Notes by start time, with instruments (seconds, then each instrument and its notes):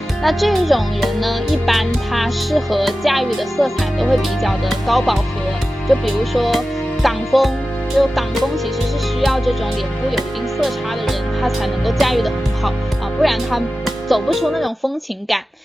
Already playing: string section F3 G#3 F4, grand piano G#3 C4 F4
0.09 fingered electric bass F1, string section C3, grand piano G#3 F4 G4, nylon-string guitar F4, kick, closed hi-hat
0.55 closed hi-hat
0.78 fingered electric bass G1
1.02 grand piano G#3 F4 G4, nylon-string guitar A#4, cross-stick, closed hi-hat
1.48 fingered electric bass F1, closed hi-hat
1.73 cross-stick
1.94 fingered electric bass F1, grand piano G#3 F4 G5, nylon-string guitar G#4, kick, closed hi-hat
2.40 closed hi-hat
2.86 grand piano G#3 F4 F#4, nylon-string guitar G4, cross-stick, closed hi-hat
2.94 grand piano G4
3.33 closed hi-hat
3.78 fingered electric bass G1, grand piano G2 D#4 F4 G4, string section D#3 A#3, nylon-string guitar D#4, closed hi-hat
4.18 nylon-string guitar G4
4.24 nylon-string guitar F4, closed hi-hat
4.48 fingered electric bass G#1
4.70 grand piano D#4 F4 G4, cross-stick, closed hi-hat
5.16 fingered electric bass G1, kick, closed hi-hat
5.61 fingered electric bass G1, grand piano D#4 F4 G4, kick, closed hi-hat
6.08 closed hi-hat
6.52 grand piano D#4 F4 A#4, nylon-string guitar D#4, cross-stick, closed hi-hat
6.99 kick, closed hi-hat
7.44 fingered electric bass G#1, grand piano G#2 C4 F4 G#4, string section F3 G#3 C4, nylon-string guitar F4, kick, closed hi-hat
7.90 closed hi-hat
8.13 fingered electric bass A#1
8.35 grand piano C4 F4 G#4, nylon-string guitar A#4, cross-stick, closed hi-hat
8.81 fingered electric bass G#1, closed hi-hat
9.03 nylon-string guitar G#4
9.25 fingered electric bass G#1, grand piano C4 F4 G5, kick, closed hi-hat
9.72 closed hi-hat
10.16 grand piano C4 F4 G#4, cross-stick, closed hi-hat
10.63 closed hi-hat
11.07 fingered electric bass G#1, grand piano G#2 C4 F4 G#4, closed hi-hat
11.54 closed hi-hat
11.77 fingered electric bass A#1
11.99 grand piano C4 F4 G#4, cross-stick, closed hi-hat
12.46 fingered electric bass G#1, kick, closed hi-hat
12.91 fingered electric bass G#1, grand piano C4 F4 G#4, kick, closed hi-hat
13.39 closed hi-hat
13.85 grand piano C4 F4 G#4, cross-stick, closed hi-hat
14.33 nylon-string guitar A#4, closed hi-hat